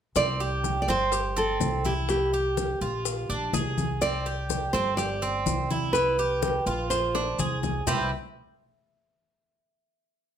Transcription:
0.16 C2 C4 D5, high bongo, high conga, maracas
0.40 G4, high bongo, high conga, maracas
0.64 high bongo, high conga, maracas
0.82 D5
0.88 G1 C4 C5, high bongo, high conga, maracas
1.12 G4, high bongo, high conga, maracas
1.36 C4 A4, high conga, maracas
1.60 C2, high bongo, low bongo, high conga, maracas
1.85 E4 G4, high conga, maracas
2.09 G4, high bongo, high conga, maracas
2.33 G4, high bongo, high conga, maracas
2.57 high bongo, high conga, maracas
2.81 A#1 F4, high bongo, high conga, maracas
3.05 high bongo, high conga, maracas
3.29 A#1 D4, high conga, maracas
3.53 C2 G#4, high bongo, low bongo, high conga, maracas
3.78 high conga, maracas
4.02 C4 D5, high bongo, maracas
4.26 G4, high bongo, high conga, maracas
4.50 high bongo, high conga, maracas
4.73 G1 C4 C5, high bongo, high conga, maracas
4.97 G4 D5, high bongo, high conga, maracas
5.22 C4, high conga, maracas
5.46 C2, high bongo, low bongo, high conga, maracas
5.70 E4, high conga, maracas
5.93 B4, high bongo, high conga, maracas
6.18 G4, high bongo, high conga, maracas
6.42 high bongo, high conga, maracas
6.66 A#1 F4, high bongo, high conga, maracas
6.90 C5, high bongo, high conga, maracas
7.15 D4, high bongo, high conga, maracas
7.39 C2 G#4, high conga, maracas
7.63 low bongo, high conga, maracas
7.87 C2 C4 G4 B4 E5, low bongo, low conga, maracas

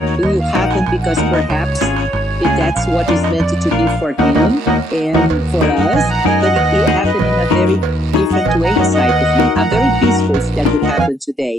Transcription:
Already playing: D#2 D#4 F#4 A#4 C#5
0.07 short guiro
0.23 D#2 D#5, high conga, high timbale, long guiro
0.40 F5
0.55 A#1 D#4 F#4 A#4 F#5, high conga, high timbale, short guiro
0.61 F5 F#5
0.70 G#5, high timbale, short guiro
0.86 A#1 G#5, high conga, high timbale, long guiro
1.03 F#5
1.17 D#2 D#4 F#4 A#4, high conga, high timbale, low timbale, short guiro
1.33 D#5, high timbale, short guiro
1.50 C#2 C#5, high conga, high timbale, long guiro
1.81 G#1 C#4 F4 G#4, high conga, high timbale, short guiro
1.96 high timbale, short guiro
2.13 G#1, high conga, high timbale, long guiro
2.43 C#2 C#4 F4 G#4 G#5, high conga, high timbale, low timbale, short guiro
2.61 high timbale, short guiro
2.75 A#1 F5, high conga, high timbale, long guiro
3.06 F2 D4 F4 A#4 D5, high conga, high timbale, short guiro
3.22 D#5, high timbale, short guiro
3.38 F2 D5, high conga, high timbale, long guiro
3.71 A#1 D4 F4 A#4 F5, high conga, high timbale, short guiro
3.87 high timbale, short guiro
4.18 D#2 A#3 D#4 F#4 A#4 D#5 F#5, high conga, high timbale, long guiro
4.35 D#2 A#3 D#4 F#4 A#4 D#5 F#5, high conga, high timbale, long guiro
4.66 D#2 A#3 D#4 F#4 A#4 D#5 F#5, high conga, high timbale
5.13 D#2 A#3 D#4 F#4 A#4 D#5 F#5, high conga, high timbale, long guiro
5.30 D#2, cowbell, long guiro
5.61 D#4 F#4 A#4, high conga, short guiro
5.77 F#2 D#5 F#5, high conga, short guiro
5.93 A#1 D#5 G#5, cowbell, high conga, low conga, long guiro
6.09 F#5 A#5
6.24 F#2 D#4 F#4 A#4 D#5 G#5, high conga, low timbale, short guiro
6.40 D#5 F#5, short guiro
6.56 D#2, cowbell, high conga, long guiro
6.87 D#4 F#4 G#4, high conga, short guiro
7.04 F#2 B4 D#5, short guiro
7.19 A#1, cowbell, high conga, low conga, long guiro
7.50 F#2 D#4 F#4 A#4 A#5, high conga, low conga, short guiro
7.67 short guiro
7.82 D#2, cowbell, high conga, long guiro
8.13 D#4 F#4 G#4, high conga, short guiro
8.29 F#2 D#5 F#5, short guiro
8.45 A#1 D#5 G#5, cowbell, high conga, low conga, long guiro
8.64 F#5 A#5
8.76 F#2 D#4 F#4 A#4 D#5 F#5, high conga, low timbale, short guiro
8.92 D#5 F#5, short guiro
9.08 D#2, cowbell, high conga, long guiro
9.39 D#4 F#4 A#4, high conga, short guiro
9.55 F#2 F#5 A#5, high conga, short guiro
9.71 A#1, cowbell, high conga, low conga, long guiro
9.87 high conga
10.03 F#2 D#4 F#4 A#4 A#5, high conga, short guiro
10.19 short guiro
10.34 A#1, cowbell, high conga, long guiro
10.65 D4 F4 A#4, high conga, short guiro
10.82 D2 D#5 F#5, high conga, short guiro
10.97 F2 F5 G#5, cowbell, high conga, low conga, long guiro

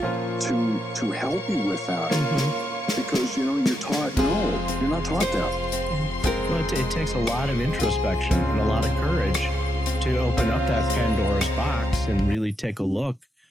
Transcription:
Already playing: F4
0.02 A#2 F3 A#3 C#4 F4 A#4 C#5 F5 C#6
2.10 A#3 C#4 F4, snare
2.37 snare
2.88 snare
3.14 snare
3.66 snare
3.92 snare
4.16 F1 F2 C3 G#3 C4 F4 G#4 C5 F5 C6, kick, crash
4.68 C4, closed hi-hat
5.20 F4 C5, cross-stick, closed hi-hat
5.72 C4, closed hi-hat
6.24 F1 G#3 C4 F4 A#4 D#5 G5, kick, closed hi-hat
6.76 G#3, closed hi-hat
7.27 C4, cross-stick, closed hi-hat
7.79 C2 F4 G#4, closed hi-hat
8.31 C#2 G#2 C#3 C4 C#4 F4 C5 F5 C6, kick, closed hi-hat
8.82 C4, closed hi-hat
9.34 F4, cross-stick, closed hi-hat
9.86 C4, closed hi-hat
10.36 C#2 C4 C#4 F4 A#5, kick, closed hi-hat
10.90 G#3, closed hi-hat
11.41 C4, cross-stick, closed hi-hat
11.93 F4, kick, closed hi-hat
12.19 kick

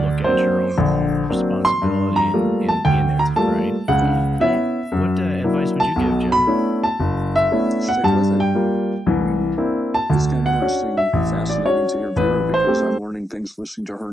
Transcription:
Already playing: D2 D5
0.24 F#3 A#3 C4 D4 C5
0.78 A#1 D3
1.29 F#3 A#3 C4 D4
1.65 C6
1.82 G2
2.16 A#5
2.33 G3 A3 A#3 F4
2.68 A5
2.85 D2 G5
3.19 A#5
3.36 G3 A3 A#3 F4 A5
3.88 C#2 C#3 F#5
4.40 B3 C#4 E4 E5
4.92 F#2
5.44 F#3 A#3 D4 E4
5.80 A5
5.96 B1 B2
6.32 B5
6.47 A3 B3 C#4 D4 E4
6.83 A5
7.00 F#1
7.36 E5
7.51 A3 B3 C#4 D4 E4
7.88 F#5
8.04 G2 G3 A5
8.40 G5
8.54 G3 A#3 F4
9.06 C2 E3
9.57 A#3 C4 D4 E4
9.94 A5
10.10 D2
10.46 F#5
10.61 C#4 D4 F#4
10.97 E5
11.13 A1
11.49 D5
11.65 C#4 D4 F#4 C#5
12.16 A1 B4
12.54 C5
12.67 A3 C4 G4

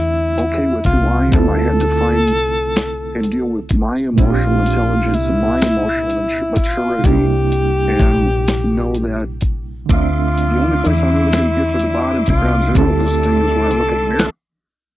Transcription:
Already playing: E2 D3 A3 C4 D4 E4 E5
0.38 closed hi-hat
0.84 C2 F4, kick, closed hi-hat
1.28 D3 A3, closed hi-hat
1.32 D2 C4 A4, kick
1.36 E4 F4
1.80 closed hi-hat
2.28 C2, closed hi-hat
2.76 snare, closed hi-hat
3.23 closed hi-hat
3.69 kick, closed hi-hat
4.13 A#2 A#3
4.18 A#1 C4 D4 F4, kick, closed hi-hat
4.24 F#4
4.31 G4
4.66 closed hi-hat
5.14 C2 E4, closed hi-hat
5.62 snare, closed hi-hat
6.10 closed hi-hat
6.56 A#1 F4, kick, closed hi-hat
6.99 C3 G3
7.04 C2 A#3 D4 G4, kick, closed hi-hat
7.10 E4
7.52 closed hi-hat
7.99 A#1, kick, closed hi-hat
8.48 snare, closed hi-hat
8.94 closed hi-hat
9.41 kick, closed hi-hat
9.86 D3 A3 D4 D6, kick, closed hi-hat
9.90 D2 C4 F4 E5 C6
9.94 D4 E5
10.38 closed hi-hat
10.85 E2 E4, closed hi-hat
11.33 snare, closed hi-hat
11.79 closed hi-hat
12.26 C2 F4, kick, closed hi-hat
12.70 D3 A3
12.75 D2 C4 E4 A4, kick, closed hi-hat
12.81 G4
13.23 closed hi-hat
13.71 C2, closed hi-hat
14.19 snare, closed hi-hat

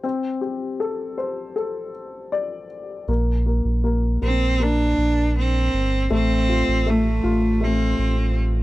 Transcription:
0.03 C4
0.41 G4
0.80 A4
1.18 C5
1.56 A4
2.32 D5
3.08 A#1 A#3
3.46 A#3
3.65 A#1
3.84 A#3
4.22 A#1 A#3 C4
4.60 A#3 D4
4.98 A#1
5.39 C4
5.73 G1
6.10 A1 A3 C4
6.49 F4
6.68 A1
6.86 A3
7.24 A1 F4
7.61 A3 C4
7.98 A1

